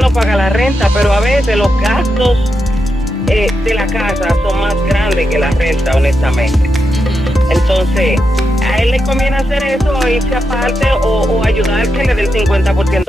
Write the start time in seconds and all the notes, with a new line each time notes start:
Already playing: C3 G3 A3 D4 E4 C5 D5 A5
0.01 C2, kick, closed hi-hat
0.08 closed hi-hat
0.15 closed hi-hat
0.21 finger snap, closed hi-hat, reverse cymbal
0.82 C2 C5, kick, closed hi-hat
1.03 A1 G3 A3 C4 G4 B4 A5, kick, closed hi-hat, crash, downlifter
1.23 closed hi-hat
1.44 closed hi-hat
1.64 A1 C5, kick, closed hi-hat
1.85 finger snap, closed hi-hat
2.05 closed hi-hat
2.16 cross-stick
2.25 A1, kick, closed hi-hat
2.46 G1, closed hi-hat
2.53 A1, closed hi-hat
2.59 closed hi-hat
2.66 E1 D4 E4 D5 G5, closed hi-hat
2.86 closed hi-hat
3.07 closed hi-hat
3.28 E1, kick, closed hi-hat
3.48 finger snap, closed hi-hat
3.68 closed hi-hat
3.80 cross-stick
3.89 closed hi-hat
4.00 cross-stick
4.09 D5, closed hi-hat
4.16 closed hi-hat
4.23 closed hi-hat
4.29 F1 F3 C4 E4 G4 A4 C5 A5 B5, kick, closed hi-hat
4.50 closed hi-hat
4.70 closed hi-hat
4.91 F1 D5, kick, closed hi-hat
5.11 finger snap, closed hi-hat
5.32 closed hi-hat
5.43 cross-stick
5.52 F1, kick, closed hi-hat
5.72 closed hi-hat
5.79 closed hi-hat
5.86 closed hi-hat
5.93 C2 C3 G3 A3 D4 C5, closed hi-hat
6.13 closed hi-hat
6.34 closed hi-hat
6.54 C2, kick, closed hi-hat
6.74 finger snap, closed hi-hat
6.95 closed hi-hat
7.06 cross-stick
7.15 closed hi-hat
7.27 cross-stick
7.35 C2 C5, kick, closed hi-hat
7.55 A1 C4 G4 B4 A5, kick, closed hi-hat
7.76 closed hi-hat
7.97 C5, closed hi-hat
8.17 A1 A4 C5, kick, closed hi-hat
8.37 G4, finger snap, closed hi-hat
8.58 closed hi-hat
8.69 cross-stick
8.78 A1, kick, closed hi-hat
8.99 G1 G5, closed hi-hat
9.06 A1, closed hi-hat
9.12 closed hi-hat
9.19 E1 D4 E4 D5 G5, closed hi-hat
9.39 closed hi-hat
9.60 D5, closed hi-hat
9.80 E1 G4, kick, closed hi-hat
10.01 E4, finger snap, closed hi-hat
10.21 closed hi-hat
10.32 cross-stick
10.41 closed hi-hat
10.53 cross-stick
10.62 D5 E5, closed hi-hat
10.69 closed hi-hat
10.76 closed hi-hat
10.82 F1 F3 C4 E4 G4 A4 C5 E5 G5 A5 B5, kick, closed hi-hat
11.03 closed hi-hat
11.23 A4, closed hi-hat
11.44 F1 G4 D5, kick, closed hi-hat
11.64 E4, finger snap, closed hi-hat
11.85 closed hi-hat
11.96 cross-stick
12.05 F1, kick, closed hi-hat
12.25 B4, closed hi-hat
12.32 closed hi-hat
12.39 closed hi-hat
12.46 C2 C3 G3 A3 D4 E4 C5 A5, closed hi-hat
12.66 closed hi-hat
12.87 C5, closed hi-hat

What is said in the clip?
no paga la renta, pero a veces los gastos eh, de la casa son más grandes que la renta, honestamente. Entonces, a él le conviene hacer eso, o irse aparte o, o ayudar que le dé el 50%